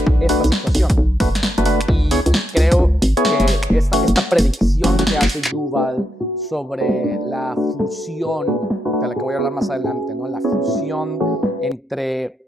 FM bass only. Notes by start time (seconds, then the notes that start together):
0.07 B1
0.44 B1
0.75 B1
0.98 B1
1.20 F#1
1.58 F#1
1.88 C#2
2.26 C#2
2.57 C#2
2.79 C#2
3.02 G#1
3.40 F#1
3.70 F#1
4.08 F#1
4.38 F#1
4.61 F#1
4.84 F#1
5.22 F#1